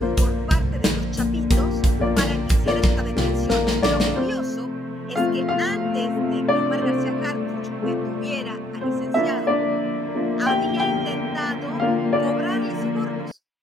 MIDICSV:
0, 0, Header, 1, 5, 480
1, 0, Start_track
1, 0, Key_signature, -1, "major"
1, 0, Tempo, 665188
1, 1088, Time_signature, 4, 2, 24, 8
1, 9608, End_track
2, 0, Start_track
2, 0, Title_t, "Grand piano"
2, 0, Program_c, 0, 0
2, 0, Control_c, 0, 64, 127
2, 0, Note_on_c, 0, 46, 64
2, 0, Note_on_c, 0, 58, 67
2, 0, Note_on_c, 0, 65, 66
2, 0, Note_on_c, 0, 74, 70
2, 3, Note_off_c, 0, 58, 0
2, 3, Note_on_c, 0, 58, 72
2, 9, Note_off_c, 0, 65, 0
2, 9, Note_on_c, 0, 65, 63
2, 15, Note_on_c, 0, 72, 79
2, 849, Note_off_c, 0, 46, 0
2, 849, Note_on_c, 0, 46, 70
2, 903, Note_off_c, 0, 58, 0
2, 906, Note_off_c, 0, 65, 0
2, 910, Note_off_c, 0, 72, 0
2, 1084, Note_on_c, 0, 58, 72
2, 1090, Note_on_c, 0, 65, 67
2, 1096, Note_on_c, 0, 67, 86
2, 1423, Note_off_c, 0, 58, 0
2, 1426, Note_off_c, 0, 65, 0
2, 1429, Note_off_c, 0, 67, 0
2, 1440, Note_on_c, 0, 58, 66
2, 1446, Note_on_c, 0, 65, 68
2, 1453, Note_off_c, 0, 74, 0
2, 1453, Note_on_c, 0, 74, 81
2, 1540, Note_off_c, 0, 46, 0
2, 1893, Note_off_c, 0, 58, 0
2, 1896, Note_off_c, 0, 65, 0
2, 1899, Note_off_c, 0, 74, 0
2, 1919, Note_on_c, 0, 58, 75
2, 1925, Note_on_c, 0, 65, 68
2, 1930, Note_on_c, 0, 74, 86
2, 2260, Note_off_c, 0, 58, 0
2, 2263, Note_off_c, 0, 65, 0
2, 2266, Note_off_c, 0, 74, 0
2, 2278, Note_on_c, 0, 58, 68
2, 2284, Note_on_c, 0, 65, 73
2, 2291, Note_on_c, 0, 67, 75
2, 2517, Note_off_c, 0, 58, 0
2, 2518, Note_on_c, 0, 70, 88
2, 2521, Note_on_c, 0, 77, 73
2, 2528, Note_on_c, 0, 58, 63
2, 2746, Note_off_c, 0, 70, 0
2, 2751, Note_off_c, 0, 58, 0
2, 2761, Note_on_c, 0, 74, 89
2, 2772, Note_on_c, 0, 62, 67
2, 2815, Note_off_c, 0, 74, 0
2, 2826, Note_off_c, 0, 62, 0
2, 2959, Note_off_c, 0, 65, 0
2, 2963, Note_off_c, 0, 67, 0
2, 2976, Note_off_c, 0, 77, 0
2, 3000, Note_on_c, 0, 72, 92
2, 3010, Note_on_c, 0, 60, 72
2, 3017, Control_c, 0, 64, 0
2, 3138, Control_c, 0, 64, 127
2, 3700, Note_off_c, 0, 60, 0
2, 3720, Note_on_c, 0, 77, 96
2, 3723, Note_on_c, 0, 57, 57
2, 3728, Note_on_c, 0, 60, 49
2, 3732, Note_on_c, 0, 65, 85
2, 3746, Note_off_c, 0, 72, 0
2, 3947, Note_off_c, 0, 77, 0
2, 3955, Note_off_c, 0, 65, 0
2, 3958, Note_on_c, 0, 77, 104
2, 3974, Note_on_c, 0, 65, 84
2, 4416, Note_off_c, 0, 57, 0
2, 4419, Note_off_c, 0, 60, 0
2, 4444, Note_off_c, 0, 65, 0
2, 4449, Note_on_c, 0, 57, 49
2, 4452, Note_on_c, 0, 60, 45
2, 4455, Note_on_c, 0, 65, 53
2, 4664, Note_off_c, 0, 57, 0
2, 4666, Note_off_c, 0, 60, 0
2, 4668, Note_off_c, 0, 65, 0
2, 4679, Note_on_c, 0, 74, 97
2, 4695, Note_on_c, 0, 62, 75
2, 4705, Note_off_c, 0, 77, 0
2, 4915, Note_off_c, 0, 62, 0
2, 4919, Note_on_c, 0, 72, 88
2, 4931, Note_off_c, 0, 74, 0
2, 4936, Note_on_c, 0, 60, 74
2, 5638, Note_off_c, 0, 60, 0
2, 5644, Note_on_c, 0, 57, 61
2, 5648, Note_on_c, 0, 60, 53
2, 5653, Note_on_c, 0, 65, 64
2, 5855, Note_off_c, 0, 72, 0
2, 5965, Note_off_c, 0, 57, 0
2, 5967, Note_off_c, 0, 60, 0
2, 5970, Note_off_c, 0, 65, 0
2, 6358, Note_on_c, 0, 72, 84
2, 6375, Note_on_c, 0, 60, 77
2, 6595, Note_off_c, 0, 60, 0
2, 6597, Note_on_c, 0, 76, 92
2, 6605, Note_on_c, 0, 58, 55
2, 6609, Note_on_c, 0, 62, 58
2, 6610, Note_off_c, 0, 72, 0
2, 6613, Note_on_c, 0, 65, 68
2, 6615, Note_on_c, 0, 64, 75
2, 6617, Control_c, 0, 64, 0
2, 6755, Control_c, 0, 64, 127
2, 6834, Note_on_c, 0, 74, 88
2, 6835, Note_off_c, 0, 64, 0
2, 6842, Note_off_c, 0, 62, 0
2, 6850, Note_off_c, 0, 76, 0
2, 6853, Note_on_c, 0, 62, 80
2, 7298, Note_off_c, 0, 58, 0
2, 7302, Note_off_c, 0, 65, 0
2, 7316, Note_off_c, 0, 62, 0
2, 7324, Note_on_c, 0, 58, 53
2, 7326, Note_on_c, 0, 62, 51
2, 7329, Note_on_c, 0, 65, 57
2, 7542, Note_off_c, 0, 58, 0
2, 7543, Note_off_c, 0, 62, 0
2, 7545, Note_off_c, 0, 65, 0
2, 7552, Note_on_c, 0, 79, 108
2, 7576, Note_on_c, 0, 67, 89
2, 7583, Note_off_c, 0, 74, 0
2, 7780, Note_off_c, 0, 79, 0
2, 7791, Note_on_c, 0, 79, 112
2, 7796, Note_off_c, 0, 67, 0
2, 7815, Note_on_c, 0, 67, 83
2, 8503, Note_off_c, 0, 67, 0
2, 8512, Note_on_c, 0, 77, 97
2, 8526, Note_on_c, 0, 58, 57
2, 8530, Note_on_c, 0, 62, 56
2, 8534, Note_on_c, 0, 65, 78
2, 8542, Note_off_c, 0, 79, 0
2, 8751, Note_on_c, 0, 74, 85
2, 8756, Note_off_c, 0, 65, 0
2, 8761, Note_off_c, 0, 62, 0
2, 8768, Note_off_c, 0, 77, 0
2, 8772, Note_on_c, 0, 62, 68
2, 9219, Note_off_c, 0, 58, 0
2, 9608, Note_off_c, 0, 62, 0
2, 9608, Note_off_c, 0, 74, 0
2, 9608, End_track
3, 0, Start_track
3, 0, Title_t, "String section"
3, 0, Program_c, 1, 48
3, 0, Note_on_c, 1, 50, 74
3, 0, Note_on_c, 1, 53, 65
3, 0, Note_on_c, 1, 58, 81
3, 829, Note_off_c, 1, 58, 0
3, 842, Note_on_c, 1, 58, 82
3, 2976, Note_off_c, 1, 53, 0
3, 2981, Note_off_c, 1, 50, 0
3, 2984, Note_off_c, 1, 58, 0
3, 3006, Note_on_c, 1, 57, 90
3, 3007, Note_on_c, 1, 48, 82
3, 3009, Note_on_c, 1, 53, 75
3, 4909, Note_off_c, 1, 53, 0
3, 4926, Note_on_c, 1, 55, 72
3, 6578, Note_off_c, 1, 48, 0
3, 6578, Note_off_c, 1, 57, 0
3, 6590, Note_off_c, 1, 55, 0
3, 6607, Note_on_c, 1, 53, 79
3, 6608, Note_on_c, 1, 50, 84
3, 6609, Note_on_c, 1, 58, 96
3, 9608, Note_off_c, 1, 50, 0
3, 9608, Note_off_c, 1, 53, 0
3, 9608, Note_off_c, 1, 58, 0
3, 9608, End_track
4, 0, Start_track
4, 0, Title_t, "Fingered electric bass"
4, 0, Program_c, 2, 33
4, 0, Note_on_c, 2, 34, 81
4, 84, Note_off_c, 2, 34, 0
4, 126, Note_on_c, 2, 34, 97
4, 324, Note_off_c, 2, 34, 0
4, 368, Note_on_c, 2, 36, 79
4, 565, Note_off_c, 2, 36, 0
4, 611, Note_on_c, 2, 34, 85
4, 807, Note_off_c, 2, 34, 0
4, 849, Note_on_c, 2, 34, 94
4, 1045, Note_off_c, 2, 34, 0
4, 1086, Note_on_c, 2, 34, 94
4, 1284, Note_off_c, 2, 34, 0
4, 1449, Note_on_c, 2, 34, 87
4, 1547, Note_off_c, 2, 34, 0
4, 1568, Note_on_c, 2, 34, 91
4, 1765, Note_off_c, 2, 34, 0
4, 1805, Note_on_c, 2, 33, 89
4, 2003, Note_off_c, 2, 33, 0
4, 2046, Note_on_c, 2, 34, 89
4, 2244, Note_off_c, 2, 34, 0
4, 2287, Note_on_c, 2, 36, 86
4, 2485, Note_off_c, 2, 36, 0
4, 2525, Note_on_c, 2, 34, 97
4, 2723, Note_off_c, 2, 34, 0
4, 2767, Note_on_c, 2, 34, 83
4, 2964, Note_off_c, 2, 34, 0
4, 9608, End_track
5, 0, Start_track
5, 0, Title_t, "Drums"
5, 125, Note_on_c, 9, 42, 89
5, 127, Note_on_c, 9, 36, 77
5, 197, Note_off_c, 9, 42, 0
5, 200, Note_off_c, 9, 36, 0
5, 367, Note_on_c, 9, 42, 47
5, 368, Note_on_c, 9, 36, 80
5, 439, Note_off_c, 9, 42, 0
5, 440, Note_off_c, 9, 36, 0
5, 607, Note_on_c, 9, 38, 105
5, 607, Note_on_c, 9, 42, 72
5, 679, Note_off_c, 9, 38, 0
5, 679, Note_off_c, 9, 42, 0
5, 846, Note_on_c, 9, 42, 60
5, 918, Note_off_c, 9, 42, 0
5, 1086, Note_on_c, 9, 42, 87
5, 1087, Note_on_c, 9, 36, 97
5, 1158, Note_off_c, 9, 42, 0
5, 1159, Note_off_c, 9, 36, 0
5, 1326, Note_on_c, 9, 36, 81
5, 1327, Note_on_c, 9, 42, 58
5, 1399, Note_off_c, 9, 36, 0
5, 1399, Note_off_c, 9, 42, 0
5, 1563, Note_on_c, 9, 42, 83
5, 1566, Note_on_c, 9, 38, 90
5, 1635, Note_off_c, 9, 42, 0
5, 1638, Note_off_c, 9, 38, 0
5, 1799, Note_on_c, 9, 42, 67
5, 1806, Note_on_c, 9, 36, 81
5, 1871, Note_off_c, 9, 42, 0
5, 1878, Note_off_c, 9, 36, 0
5, 1925, Note_on_c, 9, 38, 32
5, 1997, Note_off_c, 9, 38, 0
5, 2046, Note_on_c, 9, 36, 86
5, 2047, Note_on_c, 9, 38, 54
5, 2119, Note_off_c, 9, 36, 0
5, 2119, Note_off_c, 9, 38, 0
5, 2285, Note_on_c, 9, 38, 61
5, 2357, Note_off_c, 9, 38, 0
5, 2525, Note_on_c, 9, 38, 68
5, 2597, Note_off_c, 9, 38, 0
5, 2648, Note_on_c, 9, 38, 69
5, 2720, Note_off_c, 9, 38, 0
5, 2766, Note_on_c, 9, 38, 85
5, 2838, Note_off_c, 9, 38, 0
5, 2886, Note_on_c, 9, 38, 80
5, 2958, Note_off_c, 9, 38, 0
5, 9608, End_track
0, 0, End_of_file